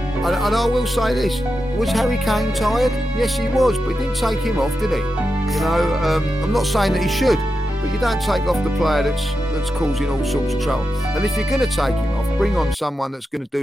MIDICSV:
0, 0, Header, 1, 6, 480
1, 0, Start_track
1, 0, Key_signature, 2, "minor"
1, 0, Tempo, 846262
1, 1058, Time_signature, 4, 2, 24, 8
1, 1534, Tempo, 832178
1, 5854, Tempo, 846262
1, 7300, End_track
2, 0, Start_track
2, 0, Title_t, "Felt piano"
2, 0, Program_c, 0, 0
2, 0, Control_c, 0, 64, 127
2, 0, Note_on_c, 0, 42, 56
2, 0, Note_on_c, 0, 50, 40
2, 0, Note_on_c, 0, 74, 72
2, 0, Note_on_c, 0, 76, 68
2, 71, Note_off_c, 0, 74, 0
2, 86, Note_on_c, 0, 61, 42
2, 90, Note_on_c, 0, 66, 42
2, 91, Note_on_c, 0, 73, 75
2, 95, Note_on_c, 0, 71, 47
2, 382, Note_off_c, 0, 50, 0
2, 793, Note_off_c, 0, 73, 0
2, 825, Note_on_c, 0, 78, 77
2, 1032, Note_off_c, 0, 61, 0
2, 1033, Note_off_c, 0, 42, 0
2, 1034, Note_off_c, 0, 66, 0
2, 1037, Note_off_c, 0, 71, 0
2, 1046, Note_off_c, 0, 78, 0
2, 1061, Note_on_c, 0, 42, 60
2, 1064, Note_off_c, 0, 76, 0
2, 1064, Note_on_c, 0, 76, 85
2, 1068, Control_c, 0, 64, 0
2, 1165, Control_c, 0, 64, 127
2, 1283, Note_off_c, 0, 76, 0
2, 1296, Note_on_c, 0, 74, 73
2, 1527, Note_on_c, 0, 59, 43
2, 1991, Note_off_c, 0, 74, 0
2, 2007, Note_on_c, 0, 73, 72
2, 2014, Note_on_c, 0, 66, 42
2, 2014, Note_on_c, 0, 71, 52
2, 2297, Note_off_c, 0, 59, 0
2, 2466, Note_off_c, 0, 73, 0
2, 2473, Note_off_c, 0, 71, 0
2, 2482, Note_on_c, 0, 71, 58
2, 2711, Note_off_c, 0, 71, 0
2, 2951, Note_off_c, 0, 66, 0
2, 2953, Note_off_c, 0, 42, 0
2, 2958, Note_on_c, 0, 78, 88
2, 2974, Note_on_c, 0, 43, 60
2, 2985, Control_c, 0, 64, 0
2, 3070, Control_c, 0, 64, 127
2, 3189, Note_off_c, 0, 78, 0
2, 3200, Note_on_c, 0, 76, 76
2, 3453, Note_on_c, 0, 50, 42
2, 3905, Note_off_c, 0, 76, 0
2, 3938, Note_on_c, 0, 74, 74
2, 3944, Note_on_c, 0, 57, 42
2, 3944, Note_on_c, 0, 62, 43
2, 3948, Note_on_c, 0, 55, 46
2, 4223, Note_off_c, 0, 50, 0
2, 4633, Note_off_c, 0, 74, 0
2, 4658, Note_on_c, 0, 79, 77
2, 4872, Note_off_c, 0, 43, 0
2, 4876, Note_off_c, 0, 57, 0
2, 4877, Note_off_c, 0, 62, 0
2, 4879, Note_off_c, 0, 55, 0
2, 4880, Note_off_c, 0, 79, 0
2, 4899, Note_on_c, 0, 78, 76
2, 4902, Note_on_c, 0, 43, 59
2, 4907, Control_c, 0, 64, 0
2, 5015, Control_c, 0, 64, 127
2, 5119, Note_off_c, 0, 78, 0
2, 5135, Note_on_c, 0, 76, 74
2, 5375, Note_on_c, 0, 50, 41
2, 5831, Note_off_c, 0, 76, 0
2, 5852, Note_on_c, 0, 59, 40
2, 5855, Note_on_c, 0, 64, 45
2, 5855, Note_on_c, 0, 74, 65
2, 5856, Note_on_c, 0, 62, 41
2, 6141, Note_off_c, 0, 50, 0
2, 6309, Note_off_c, 0, 74, 0
2, 6338, Note_on_c, 0, 78, 75
2, 6788, Note_off_c, 0, 59, 0
2, 6790, Note_off_c, 0, 62, 0
2, 6790, Note_off_c, 0, 64, 0
2, 6792, Note_off_c, 0, 43, 0
2, 6792, Note_off_c, 0, 78, 0
2, 6806, Note_on_c, 0, 76, 62
2, 6812, Note_on_c, 0, 45, 53
2, 6821, Control_c, 0, 64, 0
2, 6931, Control_c, 0, 64, 127
2, 7033, Note_off_c, 0, 76, 0
2, 7054, Note_on_c, 0, 73, 66
2, 7300, Note_off_c, 0, 45, 0
2, 7300, Note_off_c, 0, 73, 0
2, 7300, End_track
3, 0, Start_track
3, 0, Title_t, "Violin section"
3, 0, Program_c, 1, 48
3, 0, Note_on_c, 1, 66, 54
3, 84, Note_on_c, 1, 69, 62
3, 90, Note_off_c, 1, 66, 0
3, 317, Note_on_c, 1, 71, 55
3, 328, Note_off_c, 1, 69, 0
3, 1049, Note_on_c, 1, 73, 61
3, 1050, Note_off_c, 1, 71, 0
3, 1991, Note_off_c, 1, 73, 0
3, 2008, Note_on_c, 1, 71, 63
3, 2971, Note_on_c, 1, 69, 60
3, 2972, Note_off_c, 1, 71, 0
3, 3443, Note_off_c, 1, 69, 0
3, 3449, Note_on_c, 1, 73, 57
3, 3689, Note_on_c, 1, 71, 62
3, 3691, Note_off_c, 1, 73, 0
3, 3933, Note_off_c, 1, 71, 0
3, 3939, Note_on_c, 1, 69, 57
3, 4417, Note_off_c, 1, 69, 0
3, 4417, Note_on_c, 1, 67, 62
3, 4652, Note_on_c, 1, 69, 58
3, 4656, Note_off_c, 1, 67, 0
3, 4894, Note_off_c, 1, 69, 0
3, 4898, Note_on_c, 1, 71, 60
3, 5836, Note_off_c, 1, 71, 0
3, 5862, Note_on_c, 1, 71, 54
3, 6326, Note_off_c, 1, 71, 0
3, 6334, Note_on_c, 1, 74, 54
3, 6803, Note_off_c, 1, 74, 0
3, 6813, Note_on_c, 1, 71, 55
3, 7300, Note_off_c, 1, 71, 0
3, 7300, End_track
4, 0, Start_track
4, 0, Title_t, "Cello"
4, 0, Program_c, 2, 42
4, 0, Note_on_c, 2, 62, 60
4, 110, Note_on_c, 2, 66, 66
4, 118, Note_off_c, 2, 62, 0
4, 583, Note_on_c, 2, 59, 55
4, 592, Note_off_c, 2, 66, 0
4, 1058, Note_on_c, 2, 61, 61
4, 1066, Note_off_c, 2, 59, 0
4, 1531, Note_on_c, 2, 62, 52
4, 1540, Note_off_c, 2, 61, 0
4, 1763, Note_off_c, 2, 62, 0
4, 1766, Note_on_c, 2, 61, 59
4, 2007, Note_on_c, 2, 66, 65
4, 2016, Note_off_c, 2, 61, 0
4, 2257, Note_on_c, 2, 64, 58
4, 2266, Note_off_c, 2, 66, 0
4, 2500, Note_on_c, 2, 62, 63
4, 2508, Note_off_c, 2, 64, 0
4, 2744, Note_on_c, 2, 66, 65
4, 2753, Note_off_c, 2, 62, 0
4, 2985, Note_on_c, 2, 62, 68
4, 2993, Note_off_c, 2, 66, 0
4, 3940, Note_off_c, 2, 62, 0
4, 3945, Note_on_c, 2, 67, 67
4, 4178, Note_on_c, 2, 66, 59
4, 4187, Note_off_c, 2, 67, 0
4, 4416, Note_on_c, 2, 64, 60
4, 4425, Note_off_c, 2, 66, 0
4, 4656, Note_on_c, 2, 62, 59
4, 4665, Note_off_c, 2, 64, 0
4, 4881, Note_off_c, 2, 62, 0
4, 4885, Note_on_c, 2, 62, 61
4, 5372, Note_on_c, 2, 64, 53
4, 5380, Note_off_c, 2, 62, 0
4, 5845, Note_on_c, 2, 67, 60
4, 5854, Note_off_c, 2, 64, 0
4, 6085, Note_on_c, 2, 66, 58
4, 6093, Note_off_c, 2, 67, 0
4, 6332, Note_on_c, 2, 64, 62
4, 6340, Note_off_c, 2, 66, 0
4, 6577, Note_on_c, 2, 62, 54
4, 6586, Note_off_c, 2, 64, 0
4, 6809, Note_on_c, 2, 61, 59
4, 6817, Note_off_c, 2, 62, 0
4, 7298, Note_off_c, 2, 61, 0
4, 7300, End_track
5, 0, Start_track
5, 0, Title_t, "Viola"
5, 0, Program_c, 3, 41
5, 0, Note_on_c, 3, 61, 56
5, 549, Note_off_c, 3, 61, 0
5, 578, Note_on_c, 3, 61, 50
5, 2013, Note_on_c, 3, 66, 61
5, 2022, Note_off_c, 3, 61, 0
5, 2252, Note_on_c, 3, 64, 57
5, 2261, Note_off_c, 3, 66, 0
5, 2491, Note_off_c, 3, 64, 0
5, 2495, Note_on_c, 3, 64, 55
5, 2971, Note_on_c, 3, 62, 57
5, 2979, Note_off_c, 3, 64, 0
5, 3453, Note_on_c, 3, 67, 58
5, 3462, Note_off_c, 3, 62, 0
5, 3932, Note_on_c, 3, 64, 56
5, 3940, Note_off_c, 3, 67, 0
5, 4414, Note_on_c, 3, 62, 52
5, 4422, Note_off_c, 3, 64, 0
5, 4895, Note_off_c, 3, 62, 0
5, 4897, Note_on_c, 3, 62, 57
5, 5835, Note_off_c, 3, 62, 0
5, 5854, Note_on_c, 3, 66, 59
5, 6088, Note_on_c, 3, 64, 55
5, 6096, Note_off_c, 3, 66, 0
5, 6326, Note_on_c, 3, 62, 46
5, 6335, Note_off_c, 3, 64, 0
5, 6809, Note_off_c, 3, 62, 0
5, 6813, Note_on_c, 3, 61, 60
5, 7300, Note_off_c, 3, 61, 0
5, 7300, End_track
6, 0, Start_track
6, 0, Title_t, "Sub bass"
6, 0, Program_c, 4, 38
6, 0, Note_on_c, 4, 30, 59
6, 1054, Note_off_c, 4, 30, 0
6, 1059, Note_on_c, 4, 30, 61
6, 2977, Note_on_c, 4, 31, 61
6, 2986, Note_off_c, 4, 30, 0
6, 4890, Note_off_c, 4, 31, 0
6, 4894, Note_on_c, 4, 31, 65
6, 6807, Note_on_c, 4, 33, 64
6, 6816, Note_off_c, 4, 31, 0
6, 7300, Note_off_c, 4, 33, 0
6, 7300, End_track
0, 0, End_of_file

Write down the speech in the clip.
and, and I will say this: was Harry Kane tired? Yes, he was, but he didn't take him off, did he? You know, um, I'm not saying that he should, but you don't take off the player that's that's causing all sorts of trouble. And if you're going to take him off, bring on someone that's going to do